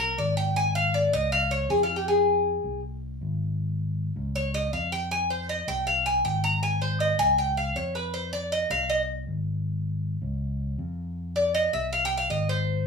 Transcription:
Already playing: fingered electric bass C2
0.00 cuban tres A#4
0.18 fingered electric bass G#1, cuban tres D5
0.37 cuban tres G5
0.56 cuban tres G#5
0.75 cuban tres F5
0.94 cuban tres D5
1.13 fingered electric bass C#2, cuban tres D#5
1.32 cuban tres F5
1.51 cuban tres C#5
1.69 fingered electric bass F2, cuban tres G#4
1.83 cuban tres F4
1.96 cuban tres G4
2.08 cuban tres G#4
2.64 fingered electric bass C2
3.21 fingered electric bass G#1
4.16 fingered electric bass C#2
4.35 cuban tres C#5
4.54 cuban tres D#5
4.73 fingered electric bass F2, cuban tres F5
4.92 cuban tres G5
5.11 cuban tres G#5
5.30 cuban tres C5
5.49 cuban tres D#5
5.67 fingered electric bass C2, cuban tres G5
5.87 cuban tres F5
6.06 cuban tres G#5
6.24 fingered electric bass G#1, cuban tres G5
6.44 cuban tres A#5
6.63 cuban tres G#5
6.82 cuban tres C5
7.00 cuban tres D#5
7.19 fingered electric bass C#2, cuban tres G#5
7.38 cuban tres G5
7.57 cuban tres F5
7.75 fingered electric bass F2, cuban tres C#5
7.95 cuban tres B4
8.14 cuban tres C5
8.33 cuban tres D5
8.52 cuban tres D#5
8.70 fingered electric bass C2, cuban tres F5
8.90 cuban tres D#5
9.27 fingered electric bass G#1
10.22 fingered electric bass C#2
10.78 fingered electric bass F2
11.36 cuban tres D5
11.54 cuban tres D#5
11.73 fingered electric bass C2, cuban tres E5
11.93 cuban tres F5
12.05 cuban tres G5
12.17 cuban tres F5
12.30 fingered electric bass G#1, cuban tres D#5
12.49 cuban tres C5

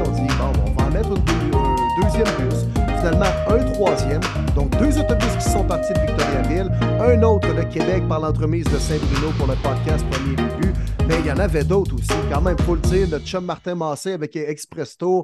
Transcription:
Already playing: synth stab A#3 D4 F4 G#4 D5, soft synth lead F5
0.05 fingered electric bass A#1, muted clean electric guitar stroke, closed hi-hat
0.17 clean electric guitar C4, closed hi-hat
0.30 fingered electric bass C2, clap, closed hi-hat
0.42 clean electric guitar D4, closed hi-hat
0.54 fingered electric bass D2, muted clean electric guitar stroke, kick, closed hi-hat
0.67 clean electric guitar C4, closed hi-hat
0.79 fingered electric bass D#2, synth stab A#3 D#4 F4 G4 D#5, clean electric guitar D#4, kick, closed hi-hat
0.91 muted clean electric guitar stroke, closed hi-hat
1.04 clean electric guitar G4, closed hi-hat
1.16 fingered electric bass A#1, kick, closed hi-hat
1.28 synth stab A#3 D#4 F4 G4 D#5, clap, closed hi-hat
1.41 clean electric guitar F4, closed hi-hat
1.52 fingered electric bass D#2, synth stab A#3 D#4 F4 G4 D#5, soft synth lead A#5, muted clean electric guitar stroke, kick, closed hi-hat
1.65 clean electric guitar D#4, closed hi-hat
1.77 clean electric guitar C4, soft synth lead A#5, closed hi-hat
1.90 closed hi-hat
2.02 fingered electric bass D#2, soft synth lead D#5, muted clean electric guitar stroke, kick, closed hi-hat
2.14 clean electric guitar A#3, synth stab G4 A#4, closed hi-hat
2.26 synth stab A#3 D#4 F4 G4 D5, muted clean electric guitar stroke, clap, closed hi-hat
2.39 fingered electric bass A#1, clean electric guitar C4, closed hi-hat
2.51 clean electric guitar A#3, closed hi-hat
2.63 closed hi-hat
2.76 fingered electric bass G#1, clean electric guitar G#3, soft synth lead F5, kick, closed hi-hat
2.88 synth stab C4 D#4 G4 G#4 D#5, closed hi-hat
3.00 soft synth lead D#5, muted clean electric guitar stroke, closed hi-hat
3.13 fingered electric bass D#2, clean electric guitar A#3, kick, closed hi-hat
3.25 clap, closed hi-hat
3.37 muted clean electric guitar stroke, closed hi-hat
3.49 fingered electric bass G#1, synth stab C4 D#4 G4 G#4 D#5, kick, closed hi-hat
3.62 clean electric guitar C4, closed hi-hat
3.74 closed hi-hat
3.86 clean electric guitar A#3, synth stab C4 D#4 G4 G#4 F5, closed hi-hat
3.99 fingered electric bass G#1, muted clean electric guitar stroke, closed hi-hat
4.11 clean electric guitar C4, closed hi-hat
4.23 clap, closed hi-hat
4.35 fingered electric bass D2, clean electric guitar D#4, closed hi-hat
4.48 muted clean electric guitar stroke, kick, closed hi-hat
4.60 clean electric guitar C4, closed hi-hat
4.72 fingered electric bass G1, synth stab A#3 D#4 F4 G4 D#5, clean electric guitar D#4, soft synth lead D#5, kick, closed hi-hat
4.85 muted clean electric guitar stroke, closed hi-hat
4.97 clean electric guitar G4, closed hi-hat
5.09 fingered electric bass A#1, kick, closed hi-hat
5.21 synth stab A#3 D#4 F4 G4 D#5, soft synth lead F5, clap, closed hi-hat
5.34 clean electric guitar F4, closed hi-hat
5.46 fingered electric bass G1, synth stab A#3 D#4 F4 G4 D#5, soft synth lead F5, muted clean electric guitar stroke, kick, closed hi-hat
5.58 clean electric guitar D#4, closed hi-hat
5.71 clean electric guitar C4, soft synth lead D#5, closed hi-hat
5.83 closed hi-hat
5.95 fingered electric bass G1, muted clean electric guitar stroke, kick, closed hi-hat
6.07 clean electric guitar A#3, synth stab G4 D#5, closed hi-hat
6.20 synth stab A#3 D#4 F4 G4 D5, soft synth lead F5, muted clean electric guitar stroke, clap, closed hi-hat
6.32 fingered electric bass G#1, clean electric guitar C4, closed hi-hat
6.44 clean electric guitar A#3, closed hi-hat
6.57 closed hi-hat
6.69 fingered electric bass A#1, soft synth lead D#5
6.81 synth stab A#3 D#4 F4 G#4 D#5
7.06 fingered electric bass F2
7.43 fingered electric bass A#1, synth stab A#3 D#4 F4 G#4 D#5
7.80 synth stab A#3 D#4 F4 G#4 D#5
7.92 fingered electric bass A#1
8.29 fingered electric bass A#1
8.66 fingered electric bass D#2, synth stab A#3 F4 G4 D#5, kick, closed hi-hat, crash, downlifter
8.78 closed hi-hat
8.91 closed hi-hat
9.03 fingered electric bass A#1, kick, closed hi-hat
9.15 clap, closed hi-hat
9.27 fingered electric bass A#1, closed hi-hat
9.40 kick, closed hi-hat
9.52 closed hi-hat
9.64 fingered electric bass A#1, synth stab A#3 F4 G4 D#5, closed hi-hat
9.76 closed hi-hat
9.89 fingered electric bass D#2, synth stab A#3 F4 G4 D#5, kick, closed hi-hat
10.01 closed hi-hat
10.13 clap, closed hi-hat
10.26 fingered electric bass D#2, closed hi-hat
10.38 synth stab A#3 F4 G4 D#5, closed hi-hat
10.50 closed hi-hat
10.63 fingered electric bass G#1, kick, closed hi-hat
10.75 closed hi-hat
10.87 closed hi-hat
10.99 fingered electric bass D#2, synth stab G#4 D#5, kick, closed hi-hat
11.12 synth stab C4 G4 G#4 D#5, clap, closed hi-hat
11.24 fingered electric bass D#2, closed hi-hat
11.36 kick, closed hi-hat
11.49 closed hi-hat
11.61 fingered electric bass D#2, closed hi-hat
11.73 closed hi-hat
11.85 fingered electric bass G#1, closed hi-hat
11.98 closed hi-hat
12.10 synth stab C4 G4 G#4 D#5, clap, closed hi-hat
12.22 fingered electric bass D2, closed hi-hat
12.34 kick, closed hi-hat
12.47 synth stab G#4 C5, closed hi-hat
12.59 fingered electric bass D#2, synth stab A#3 F4 G4 D#5, kick, snare
12.84 fingered electric bass D#2, synth stab A#3 F4 G4 D#5, kick, crash

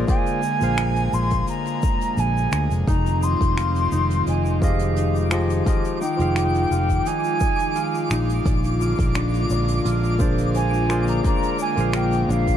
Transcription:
Already playing: analog synth pad D3 G#3 A#3
0.07 tine electric piano A#3 F4 G#4 C5 D5, analog synth pad G#5, flute G#5, kick, closed hi-hat, shaker
0.26 closed hi-hat, shaker
0.43 shaker
0.59 fingered electric bass A#1, tine electric piano A#3 F4 G#4, closed hi-hat, shaker
0.63 tine electric piano C5 F5
0.78 finger snap, closed hi-hat, shaker
0.96 closed hi-hat, shaker
1.13 fingered electric bass A#1, flute C6, shaker
1.31 kick, closed hi-hat, shaker
1.47 flute A#5, closed hi-hat, shaker
1.65 closed hi-hat, shaker
1.82 kick, shaker
2.01 closed hi-hat, shaker
2.17 fingered electric bass A#1, flute G#5, closed hi-hat, shaker
2.37 shaker
2.52 fingered electric bass D2, finger snap, shaker
2.70 fingered electric bass F1, closed hi-hat, shaker
2.86 fingered electric bass F1, analog synth pad D#3 C4 F4, harp D#4, flute A#5, synth texture D6, kick, closed hi-hat, shaker
3.06 closed hi-hat, shaker
3.22 harp D#5, flute C6, shaker
3.41 fingered electric bass F1, kick, closed hi-hat, shaker
3.57 harp F4, finger snap, closed hi-hat, shaker
3.76 closed hi-hat, shaker
3.92 fingered electric bass F1, harp D#4, shaker
4.10 closed hi-hat, shaker
4.27 fingered electric bass F1, harp D#5, flute G#5, closed hi-hat, shaker
4.46 shaker
4.61 tine electric piano F3 F4 G4 G#4 D#5, harp F4, flute F5, kick, shaker
4.79 closed hi-hat, shaker
4.96 harp D#4, closed hi-hat, shaker
5.15 shaker
5.31 tine electric piano F3 F4 G4 G#4 D#5, harp D#5, finger snap, shaker
5.50 closed hi-hat, shaker
5.66 tine electric piano F3 F4 G4 G#4 D#5, harp F4, kick, closed hi-hat, shaker
5.85 closed hi-hat, shaker
6.01 harp D#4, flute G5, shaker
6.17 fingered electric bass F1, tine electric piano F3 D#4 F4 G#4, closed hi-hat, shaker
6.22 tine electric piano F5
6.36 harp D#5, finger snap, closed hi-hat, shaker
6.54 closed hi-hat, shaker
6.71 fingered electric bass F1, harp F4, shaker
6.90 kick, closed hi-hat, shaker
7.06 harp D#4, flute G#5, closed hi-hat, shaker
7.24 shaker
7.40 harp D#5, kick, shaker
7.59 closed hi-hat, shaker
7.75 harp F4, closed hi-hat, shaker
7.95 shaker
8.11 fingered electric bass A#1, harp D#4, finger snap, shaker
8.29 closed hi-hat, shaker
8.45 fingered electric bass A#1, analog synth pad D3 G#3 A#3, harp D5, kick, closed hi-hat, shaker
8.64 closed hi-hat, shaker
8.81 harp F4, shaker
8.99 fingered electric bass A#1, kick, closed hi-hat, shaker
9.14 harp D4, finger snap, closed hi-hat, shaker
9.34 closed hi-hat, shaker
9.50 fingered electric bass A#1, harp D5, shaker
9.68 closed hi-hat, shaker
9.85 fingered electric bass A#1, harp F4, closed hi-hat, shaker
10.04 shaker
10.19 tine electric piano A#3 F4 G#4 C5 D5, harp D4, kick, shaker
10.38 closed hi-hat, shaker
10.54 harp D5, flute G#5, closed hi-hat, shaker
10.73 shaker
10.89 tine electric piano A#3 F4 G#4 C5 D5, harp F4, finger snap, shaker
11.07 flute A#5, closed hi-hat, shaker
11.23 tine electric piano A#3 F4 G#4 C5 D5, harp D4, flute A#5, kick, closed hi-hat, shaker
11.43 closed hi-hat, shaker
11.59 harp D5, flute G#5, shaker
11.76 fingered electric bass A#1, tine electric piano A#3 F4 G#4 C5, closed hi-hat, shaker
11.81 tine electric piano F5
11.93 harp F4, flute G5, finger snap, closed hi-hat, shaker
12.12 closed hi-hat, shaker
12.24 flute G5
12.29 fingered electric bass A#1, harp D4, flute F5, shaker
12.48 kick, closed hi-hat, shaker

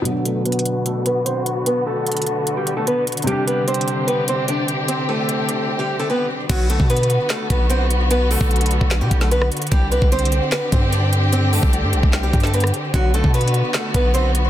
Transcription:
0.02 felt piano B2 F#3, string section D3 B3 F#4, closed hi-hat
0.06 steel-string acoustic guitar F#3 F#4, felt piano D4 F#4
0.25 steel-string acoustic guitar A3 A4, closed hi-hat
0.45 steel-string acoustic guitar B3 B4, closed hi-hat
0.52 closed hi-hat
0.59 closed hi-hat
0.66 closed hi-hat
0.86 steel-string acoustic guitar A3 A4, closed hi-hat
1.06 steel-string acoustic guitar B3 B4, closed hi-hat
1.25 steel-string acoustic guitar C4 C5, closed hi-hat
1.46 closed hi-hat
1.66 steel-string acoustic guitar B3 B4, closed hi-hat
1.86 steel-string acoustic guitar A3 A4
2.07 closed hi-hat
2.12 closed hi-hat
2.17 closed hi-hat
2.22 closed hi-hat
2.27 closed hi-hat
2.47 closed hi-hat
2.57 steel-string acoustic guitar G3 G4
2.67 closed hi-hat
2.77 steel-string acoustic guitar A3 A4
2.87 steel-string acoustic guitar B3 B4, closed hi-hat
3.07 closed hi-hat
3.12 closed hi-hat
3.17 closed hi-hat
3.22 felt piano C3 G3, closed hi-hat
3.27 steel-string acoustic guitar G3 G4, string section C4 G4, felt piano D4, closed hi-hat
3.32 felt piano G4
3.47 steel-string acoustic guitar B3 B4, closed hi-hat
3.67 steel-string acoustic guitar C4 C5, closed hi-hat
3.74 closed hi-hat
3.81 closed hi-hat
3.88 closed hi-hat
4.07 steel-string acoustic guitar B3 B4, closed hi-hat
4.28 steel-string acoustic guitar C4 C5, closed hi-hat
4.48 steel-string acoustic guitar D4 D5, closed hi-hat
4.68 closed hi-hat
4.88 steel-string acoustic guitar C4 C5, closed hi-hat
5.09 steel-string acoustic guitar A3 A4
5.29 closed hi-hat
5.49 closed hi-hat
5.79 steel-string acoustic guitar G3 G4
5.99 steel-string acoustic guitar A3 A4
6.10 steel-string acoustic guitar B3 B4
6.50 808-style bass B1, string section D3 B3 F#4, steel-string acoustic guitar F#3 F#4, kick, closed hi-hat, crash
6.70 steel-string acoustic guitar A3 A4, closed hi-hat
6.80 808-style bass B2, kick
6.90 steel-string acoustic guitar B3 B4, closed hi-hat
6.97 closed hi-hat
7.03 closed hi-hat
7.10 closed hi-hat
7.30 steel-string acoustic guitar A3 A4, snare, clap, closed hi-hat
7.50 808-style bass B1, steel-string acoustic guitar B3 B4, kick, closed hi-hat
7.70 steel-string acoustic guitar C4 C5, closed hi-hat
7.91 closed hi-hat
8.11 steel-string acoustic guitar B3 B4, closed hi-hat
8.31 steel-string acoustic guitar A3 A4, open hi-hat
8.41 808-style bass B1, kick
8.51 closed hi-hat
8.56 closed hi-hat
8.61 closed hi-hat
8.66 closed hi-hat
8.71 closed hi-hat
8.81 808-style bass B1, kick
8.91 snare, clap, closed hi-hat
9.01 808-style bass B2, steel-string acoustic guitar G3 G4
9.11 808-style bass B1, kick, closed hi-hat
9.21 steel-string acoustic guitar A3 A4, snare
9.31 steel-string acoustic guitar B3 B4, closed hi-hat
9.42 cross-stick
9.52 closed hi-hat
9.57 closed hi-hat
9.62 closed hi-hat
9.67 closed hi-hat
9.71 808-style bass C2, steel-string acoustic guitar G3 G4, string section C4 G4, kick, closed hi-hat
9.91 steel-string acoustic guitar B3 B4, closed hi-hat
10.02 808-style bass C2, kick
10.12 steel-string acoustic guitar C4 C5, closed hi-hat
10.19 closed hi-hat
10.25 closed hi-hat
10.32 closed hi-hat
10.52 steel-string acoustic guitar B3 B4, snare, clap, closed hi-hat
10.72 808-style bass G2, steel-string acoustic guitar C4 C5, kick, closed hi-hat
10.93 steel-string acoustic guitar D4 D5, closed hi-hat
11.13 closed hi-hat
11.32 steel-string acoustic guitar C4 C5, closed hi-hat
11.53 steel-string acoustic guitar A3 A4, open hi-hat
11.63 808-style bass C2, kick
11.73 closed hi-hat
11.83 808-style bass G2
11.93 808-style bass C2, closed hi-hat
12.03 808-style bass C2, kick
12.13 snare, clap, closed hi-hat
12.23 steel-string acoustic guitar G3 G4
12.33 808-style bass G2, kick, closed hi-hat
12.40 steel-string acoustic guitar A4, snare, closed hi-hat
12.45 steel-string acoustic guitar A3, closed hi-hat
12.54 steel-string acoustic guitar B3 B4, closed hi-hat
12.60 cross-stick, closed hi-hat
12.67 closed hi-hat
12.74 closed hi-hat
12.94 808-style bass B1, steel-string acoustic guitar F#3 F#4, string section B3 F#4, kick, closed hi-hat
13.14 steel-string acoustic guitar A3 A4, closed hi-hat
13.24 808-style bass B2, kick
13.34 steel-string acoustic guitar B3 B4, closed hi-hat
13.41 closed hi-hat
13.48 closed hi-hat
13.54 closed hi-hat
13.74 steel-string acoustic guitar A3 A4, snare, clap, closed hi-hat
13.94 808-style bass B1, steel-string acoustic guitar B3 B4, kick, closed hi-hat
14.14 steel-string acoustic guitar C4 C5, closed hi-hat
14.35 closed hi-hat

